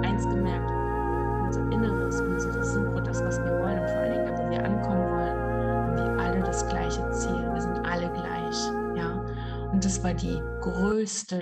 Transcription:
0.00 10.21 A#1 medium
0.00 10.22 A#2 medium
0.00 4.30 C#4 medium
0.00 10.92 F4 medium
0.00 10.20 G#4 medium
0.00 0.13 A#4 medium
0.00 1.48 C#5 medium
0.00 4.98 A#5 medium
0.41 1.50 G#4 medium
1.49 3.15 A#4 loud
2.05 10.92 G#5 medium
2.31 10.21 C5 medium
3.02 10.92 F5 medium
3.14 3.68 C5 medium
3.67 4.49 D#5 medium
4.76 5.87 G#4 medium
5.85 6.43 A#4 loud
6.41 6.97 G#4 medium
6.95 7.52 A#4 medium
7.50 8.04 G#4 medium
8.06 9.64 G#4 medium
10.22 10.92 A#1 medium
10.22 10.92 A#2 medium
10.22 10.92 A#3 medium
10.22 10.92 G#4 medium
10.22 10.92 A#4 loud

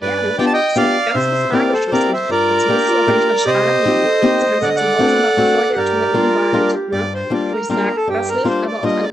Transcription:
0.00 0.29 G2 soft
0.00 0.36 B4 medium
0.00 0.38 D5 medium
0.38 0.58 B3 medium
0.38 0.58 D4 medium
0.38 0.58 F4 medium
0.38 0.58 G4 medium
0.38 0.45 D5 medium
0.38 0.46 G5 loud
0.46 0.53 A5 medium
0.53 0.75 D#5 medium
0.53 0.77 G5 loud
0.76 0.95 B3 medium
0.76 0.96 D4 soft
0.76 0.96 F4 medium
0.76 0.96 G4 medium
0.76 1.12 D5 medium
0.76 1.16 F5 loud
1.14 1.43 C3 medium
1.14 1.51 C5 medium
1.14 1.54 E5 medium
1.52 1.73 A#3 medium
1.52 1.73 C4 soft
1.52 1.73 E4 medium
1.52 1.73 G4 medium
1.52 1.72 A#4 medium
1.52 1.74 D5 medium
1.73 1.91 A4 medium
1.73 1.92 C5 medium
1.91 2.12 A#3 medium
1.91 2.12 C4 medium
1.91 2.12 E4 soft
1.91 2.13 G4 medium
1.91 2.11 A#4 medium
1.91 2.12 D5 medium
2.13 2.30 C5 medium
2.13 2.30 E5 medium
2.29 2.59 G2 medium
2.29 2.70 F4 medium
2.29 3.43 A#4 medium
2.29 3.50 D5 loud
2.68 2.89 A#3 medium
2.68 2.89 D4 medium
2.68 2.90 F4 soft
2.68 2.90 G4 medium
2.88 3.09 F4 medium
3.07 3.28 A#3 medium
3.07 3.28 D4 medium
3.07 3.28 F4 medium
3.07 3.28 G4 medium
3.07 3.47 A#4 loud
3.45 3.75 C3 medium
3.45 3.84 G4 medium
3.45 4.58 C5 medium
3.45 4.65 D#5 loud
3.85 4.05 A#3 medium
3.85 4.05 C4 soft
3.85 4.05 D#4 soft
3.85 4.06 G4 medium
3.85 4.05 G4 medium
4.04 4.23 A4 loud
4.22 4.43 A#3 medium
4.22 4.43 C4 medium
4.22 4.43 D#4 medium
4.22 4.43 G4 medium
4.22 4.44 G4 medium
4.42 4.60 C5 medium
4.61 4.90 D3 medium
4.61 5.77 A4 loud
4.61 4.69 D5 medium
4.61 4.70 F#5 loud
4.69 4.76 D#5 medium
4.76 5.72 D5 medium
4.76 5.79 F#5 loud
4.99 5.19 A3 medium
4.99 5.19 C4 medium
4.99 5.19 D4 medium
4.99 5.19 F#4 medium
5.37 5.57 A3 medium
5.37 5.57 C4 medium
5.37 5.57 D4 medium
5.37 5.58 F#4 medium
5.75 6.05 G2 medium
5.75 6.17 G4 medium
5.75 6.71 A#4 medium
5.75 6.71 D5 medium
6.14 6.34 G3 soft
6.14 6.34 A#3 medium
6.14 6.35 D4 medium
6.14 6.35 F4 medium
6.14 6.53 F4 medium
6.53 6.74 G3 medium
6.53 6.74 A#3 medium
6.53 6.74 D4 medium
6.53 6.74 F4 medium
6.53 6.76 A#4 medium
6.74 6.93 G4 medium
6.92 7.22 G2 medium
6.92 7.14 D5 medium
7.14 7.33 C5 medium
7.30 7.51 G3 medium
7.30 7.51 A#3 soft
7.30 7.51 D4 medium
7.30 7.52 F4 medium
7.30 7.53 D5 medium
7.52 7.68 A#4 medium
7.69 7.90 G3 medium
7.69 7.90 A#3 medium
7.69 7.90 D4 soft
7.69 7.90 F4 medium
7.69 7.96 A#4 medium
7.96 8.08 A4 medium
8.08 8.37 G2 medium
8.08 8.29 G4 medium
8.29 8.48 A#4 medium
8.44 8.65 G3 medium
8.44 8.65 A#3 soft
8.44 8.65 D4 medium
8.44 8.66 F4 medium
8.44 8.65 C5 medium
8.67 8.84 D5 medium
8.83 9.04 G3 medium
8.83 9.04 A#3 soft
8.83 9.04 D4 medium
8.83 9.04 F4 medium
8.83 9.05 D#5 medium
9.03 9.10 D5 medium

